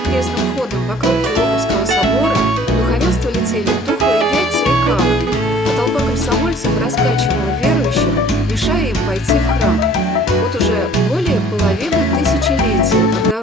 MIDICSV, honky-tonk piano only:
0, 0, Header, 1, 2, 480
1, 0, Start_track
1, 0, Key_signature, 3, "major"
1, 0, Tempo, 329852
1, 65, Time_signature, 4, 2, 24, 8
1, 19366, End_track
2, 0, Start_track
2, 0, Title_t, "Honky-tonk piano"
2, 0, Program_c, 0, 3
2, 1975, Note_on_c, 0, 66, 63
2, 1976, Note_on_c, 0, 61, 69
2, 1979, Note_on_c, 0, 69, 75
2, 1980, Note_on_c, 0, 64, 56
2, 3312, Note_off_c, 0, 61, 0
2, 3312, Note_off_c, 0, 66, 0
2, 3314, Note_off_c, 0, 64, 0
2, 3314, Note_off_c, 0, 69, 0
2, 3887, Note_on_c, 0, 58, 62
2, 3892, Note_on_c, 0, 65, 63
2, 3896, Note_on_c, 0, 62, 63
2, 3898, Note_on_c, 0, 68, 68
2, 4167, Note_off_c, 0, 58, 0
2, 4170, Note_off_c, 0, 65, 0
2, 4172, Note_off_c, 0, 62, 0
2, 4173, Note_off_c, 0, 68, 0
2, 4186, Note_on_c, 0, 63, 54
2, 4191, Note_on_c, 0, 59, 64
2, 4193, Note_on_c, 0, 66, 51
2, 4200, Note_on_c, 0, 69, 65
2, 5226, Note_off_c, 0, 63, 0
2, 5228, Note_off_c, 0, 59, 0
2, 5229, Note_off_c, 0, 66, 0
2, 5233, Note_off_c, 0, 69, 0
2, 6595, Note_on_c, 0, 59, 69
2, 6599, Note_on_c, 0, 62, 61
2, 6600, Note_on_c, 0, 68, 81
2, 6604, Note_on_c, 0, 64, 68
2, 6759, Note_off_c, 0, 59, 0
2, 6761, Note_off_c, 0, 62, 0
2, 6761, Note_off_c, 0, 68, 0
2, 6763, Note_off_c, 0, 64, 0
2, 7249, Note_on_c, 0, 59, 62
2, 7253, Note_on_c, 0, 64, 65
2, 7253, Note_on_c, 0, 71, 72
2, 7255, Note_on_c, 0, 62, 58
2, 7528, Note_off_c, 0, 59, 0
2, 7530, Note_off_c, 0, 71, 0
2, 7531, Note_off_c, 0, 62, 0
2, 7531, Note_off_c, 0, 64, 0
2, 8521, Note_on_c, 0, 57, 67
2, 8525, Note_on_c, 0, 61, 58
2, 8529, Note_on_c, 0, 64, 61
2, 8532, Note_on_c, 0, 69, 70
2, 8682, Note_off_c, 0, 57, 0
2, 8684, Note_off_c, 0, 61, 0
2, 8687, Note_off_c, 0, 64, 0
2, 8687, Note_off_c, 0, 69, 0
2, 9179, Note_on_c, 0, 64, 59
2, 9186, Note_on_c, 0, 57, 63
2, 9186, Note_on_c, 0, 61, 61
2, 9187, Note_on_c, 0, 69, 73
2, 9454, Note_off_c, 0, 64, 0
2, 9457, Note_off_c, 0, 57, 0
2, 9457, Note_off_c, 0, 61, 0
2, 9458, Note_off_c, 0, 69, 0
2, 9659, Note_on_c, 0, 49, 55
2, 9663, Note_on_c, 0, 56, 56
2, 9674, Note_on_c, 0, 59, 59
2, 10086, Note_on_c, 0, 77, 62
2, 10126, Note_off_c, 0, 77, 0
2, 10153, Note_on_c, 0, 78, 101
2, 10405, Note_off_c, 0, 49, 0
2, 10407, Note_off_c, 0, 56, 0
2, 10413, Note_off_c, 0, 59, 0
2, 10443, Note_on_c, 0, 49, 49
2, 10445, Note_on_c, 0, 56, 44
2, 10450, Note_on_c, 0, 59, 51
2, 10604, Note_off_c, 0, 49, 0
2, 10604, Note_off_c, 0, 56, 0
2, 10608, Note_off_c, 0, 59, 0
2, 11080, Note_off_c, 0, 78, 0
2, 11111, Note_on_c, 0, 76, 72
2, 11402, Note_off_c, 0, 76, 0
2, 11418, Note_on_c, 0, 73, 71
2, 11564, Note_on_c, 0, 52, 51
2, 11578, Note_on_c, 0, 54, 52
2, 11584, Note_off_c, 0, 73, 0
2, 11584, Note_on_c, 0, 62, 59
2, 11591, Note_on_c, 0, 74, 81
2, 11865, Note_off_c, 0, 74, 0
2, 11887, Note_on_c, 0, 74, 94
2, 11929, Note_off_c, 0, 52, 0
2, 11936, Note_off_c, 0, 54, 0
2, 11939, Note_off_c, 0, 62, 0
2, 12059, Note_off_c, 0, 74, 0
2, 13507, Note_on_c, 0, 50, 62
2, 13513, Note_on_c, 0, 57, 52
2, 13524, Note_on_c, 0, 76, 96
2, 13525, Note_on_c, 0, 61, 68
2, 13809, Note_off_c, 0, 76, 0
2, 13810, Note_on_c, 0, 79, 82
2, 13862, Note_off_c, 0, 50, 0
2, 13865, Note_off_c, 0, 57, 0
2, 13871, Note_off_c, 0, 61, 0
2, 13981, Note_off_c, 0, 79, 0
2, 13990, Note_on_c, 0, 76, 83
2, 14236, Note_on_c, 0, 75, 60
2, 14263, Note_off_c, 0, 75, 0
2, 14274, Note_off_c, 0, 76, 0
2, 14296, Note_on_c, 0, 76, 97
2, 14464, Note_off_c, 0, 76, 0
2, 14474, Note_on_c, 0, 79, 77
2, 14764, Note_off_c, 0, 79, 0
2, 14775, Note_on_c, 0, 76, 87
2, 14944, Note_off_c, 0, 76, 0
2, 14944, Note_on_c, 0, 71, 90
2, 15414, Note_on_c, 0, 54, 58
2, 15423, Note_on_c, 0, 56, 55
2, 15427, Note_on_c, 0, 64, 60
2, 15776, Note_off_c, 0, 54, 0
2, 15781, Note_off_c, 0, 56, 0
2, 15782, Note_off_c, 0, 64, 0
2, 15877, Note_off_c, 0, 71, 0
2, 17346, Note_on_c, 0, 76, 94
2, 17628, Note_on_c, 0, 54, 53
2, 17634, Note_on_c, 0, 59, 50
2, 17642, Note_off_c, 0, 76, 0
2, 17644, Note_on_c, 0, 61, 58
2, 17653, Note_on_c, 0, 79, 73
2, 17824, Note_off_c, 0, 79, 0
2, 17832, Note_on_c, 0, 76, 81
2, 17923, Note_off_c, 0, 54, 0
2, 17926, Note_off_c, 0, 59, 0
2, 17931, Note_off_c, 0, 61, 0
2, 18066, Note_on_c, 0, 75, 66
2, 18096, Note_off_c, 0, 75, 0
2, 18110, Note_off_c, 0, 76, 0
2, 18131, Note_on_c, 0, 76, 97
2, 18303, Note_off_c, 0, 76, 0
2, 18320, Note_on_c, 0, 79, 84
2, 18604, Note_on_c, 0, 54, 50
2, 18608, Note_on_c, 0, 59, 47
2, 18609, Note_off_c, 0, 79, 0
2, 18612, Note_on_c, 0, 61, 56
2, 18616, Note_on_c, 0, 76, 80
2, 18767, Note_off_c, 0, 54, 0
2, 18769, Note_off_c, 0, 59, 0
2, 18772, Note_off_c, 0, 61, 0
2, 18786, Note_off_c, 0, 76, 0
2, 18791, Note_on_c, 0, 69, 104
2, 19263, Note_on_c, 0, 51, 62
2, 19271, Note_on_c, 0, 57, 55
2, 19282, Note_on_c, 0, 61, 69
2, 19366, Note_off_c, 0, 51, 0
2, 19366, Note_off_c, 0, 57, 0
2, 19366, Note_off_c, 0, 61, 0
2, 19366, Note_off_c, 0, 69, 0
2, 19366, End_track
0, 0, End_of_file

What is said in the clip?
крестным ходом вокруг Елоховского собора, духовенство летели тухлые яйца и камни, а толпа комсомольцев раскачивала верующих, мешая им войти в храм– вот уже более половины тысячелетия, когда